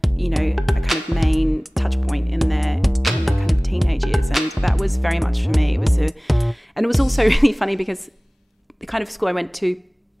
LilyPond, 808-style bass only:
\new Staff \with { instrumentName = "808-style bass" } { \clef bass \time 4/4 \key c \phrygian \tempo 4 = 139 f,,8. c,8 e,,16 f,,8 r8 e,,16 f,,8. r8 | c,8. bes,,8. c,8. g,16 c,8 c16 c,16 g,8 | f,,8 f,16 f,,8. f,,8 r8 f,,16 f,,8 c,8. | bes,,8 bes,16 bes,,8 bes,16 bes,,8 r8 bes,8 r4 |
f,,4 r2. | }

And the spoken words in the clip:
you know a kind of main touch point in their in their kind of teenage years, and that was very much for me. It was a, and it was also really funny because the kind of school I went to,